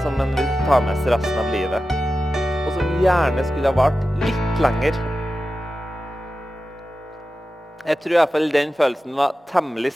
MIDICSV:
0, 0, Header, 1, 3, 480
1, 0, Start_track
1, 0, Tempo, 854701
1, 335, Time_signature, 4, 2, 24, 8
1, 819, Tempo, 904977
1, 1779, Tempo, 975610
1, 4980, End_track
2, 0, Start_track
2, 0, Title_t, "Grand piano"
2, 0, Program_c, 0, 0
2, 0, Control_c, 0, 64, 127
2, 0, Note_on_c, 0, 55, 56
2, 0, Note_on_c, 0, 57, 52
2, 0, Note_on_c, 0, 59, 63
2, 0, Note_on_c, 0, 62, 72
2, 0, Note_on_c, 0, 66, 75
2, 0, Note_on_c, 0, 67, 81
2, 0, Note_on_c, 0, 71, 91
2, 0, Note_on_c, 0, 74, 95
2, 0, Note_on_c, 0, 76, 98
2, 189, Note_off_c, 0, 76, 0
2, 192, Note_off_c, 0, 67, 0
2, 209, Note_on_c, 0, 78, 116
2, 218, Note_on_c, 0, 69, 94
2, 333, Note_on_c, 0, 54, 65
2, 337, Note_off_c, 0, 57, 0
2, 337, Note_on_c, 0, 57, 56
2, 339, Note_off_c, 0, 62, 0
2, 339, Note_on_c, 0, 62, 65
2, 341, Control_c, 0, 64, 0
2, 343, Note_off_c, 0, 55, 0
2, 343, Note_off_c, 0, 71, 0
2, 345, Note_off_c, 0, 59, 0
2, 345, Note_off_c, 0, 66, 0
2, 345, Note_off_c, 0, 74, 0
2, 427, Control_c, 0, 64, 127
2, 655, Note_off_c, 0, 54, 0
2, 657, Note_off_c, 0, 57, 0
2, 658, Note_off_c, 0, 62, 0
2, 671, Note_off_c, 0, 78, 0
2, 676, Note_off_c, 0, 69, 0
2, 694, Note_on_c, 0, 74, 105
2, 709, Note_on_c, 0, 66, 78
2, 1038, Note_off_c, 0, 66, 0
2, 1052, Note_on_c, 0, 78, 104
2, 1062, Note_on_c, 0, 69, 79
2, 1063, Note_off_c, 0, 74, 0
2, 1274, Note_off_c, 0, 78, 0
2, 1279, Note_off_c, 0, 69, 0
2, 1287, Note_on_c, 0, 74, 103
2, 1296, Note_on_c, 0, 66, 80
2, 1519, Note_off_c, 0, 66, 0
2, 1530, Note_on_c, 0, 71, 82
2, 1535, Note_on_c, 0, 54, 50
2, 1538, Note_off_c, 0, 74, 0
2, 1538, Note_on_c, 0, 57, 45
2, 1538, Note_on_c, 0, 62, 69
2, 1759, Note_off_c, 0, 54, 0
2, 1761, Note_off_c, 0, 57, 0
2, 1766, Note_off_c, 0, 62, 0
2, 1775, Note_on_c, 0, 69, 65
2, 1785, Note_off_c, 0, 71, 0
2, 1787, Note_on_c, 0, 62, 55
2, 2109, Note_off_c, 0, 69, 0
2, 2115, Note_off_c, 0, 62, 0
2, 2243, Note_on_c, 0, 57, 82
2, 2249, Note_on_c, 0, 61, 79
2, 2253, Note_on_c, 0, 33, 80
2, 2256, Note_on_c, 0, 64, 75
2, 2257, Control_c, 0, 64, 0
2, 2263, Note_on_c, 0, 69, 94
2, 2348, Control_c, 0, 64, 127
2, 4511, Note_off_c, 0, 57, 0
2, 4517, Note_off_c, 0, 61, 0
2, 4521, Note_off_c, 0, 33, 0
2, 4524, Note_off_c, 0, 64, 0
2, 4530, Note_off_c, 0, 69, 0
2, 4980, End_track
3, 0, Start_track
3, 0, Title_t, "Fingered electric bass"
3, 0, Program_c, 1, 33
3, 0, Note_on_c, 1, 35, 105
3, 74, Note_off_c, 1, 35, 0
3, 94, Note_on_c, 1, 37, 92
3, 317, Note_off_c, 1, 37, 0
3, 330, Note_on_c, 1, 38, 107
3, 1030, Note_off_c, 1, 38, 0
3, 1055, Note_on_c, 1, 38, 110
3, 1512, Note_off_c, 1, 38, 0
3, 1536, Note_on_c, 1, 38, 99
3, 1994, Note_off_c, 1, 38, 0
3, 2017, Note_on_c, 1, 31, 94
3, 2236, Note_off_c, 1, 31, 0
3, 2254, Note_on_c, 1, 33, 93
3, 4522, Note_off_c, 1, 33, 0
3, 4980, End_track
0, 0, End_of_file